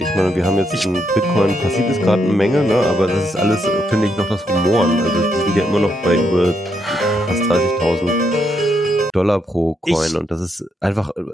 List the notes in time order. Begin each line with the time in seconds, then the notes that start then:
Already playing: D#3
0.05 G#5
0.17 G5
0.44 F5
0.70 D#5
0.95 D5
1.09 C5
1.23 F3
1.35 D#3
1.48 D3 F5
1.61 C3
1.73 A#2
1.88 G#2
2.00 F#2
2.41 G2
2.55 A2
2.69 B2 D5
2.82 G3 C5
3.08 D#3 G5
3.36 F3 F5
3.50 D#5
3.63 G3 D5
3.91 C5
4.05 B4
4.18 D5
4.47 C4 C5
4.55 D5
4.64 C5
4.73 A#3 D5
4.82 C5
4.89 D5
4.98 C5
5.04 G#3 D5
5.15 C5
5.22 D5
5.31 G3 C5
5.39 D5
5.46 F3 C5
5.59 D#3
5.75 D3
5.88 C3
6.03 A#2 C5
6.16 G2 A#4
6.44 F5
6.72 D#5
6.87 D5
7.00 G#2 C5
7.28 A#2 D#5
7.41 D5
7.53 C3 C5
7.80 D3 A#4
8.07 A#2 D5
8.20 C5
8.31 D3 A#4
8.58 G#4
8.85 G#4
8.99 C5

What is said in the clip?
Ich meine, wir haben jetzt ich, in Bitcoin passiert ist gerade eine Menge, ne? Aber das ist alles, finde ich, noch das Rumoren. Also die sind ja immer noch bei über fast 30.000 Dollar pro Coin ich, und das ist einfach,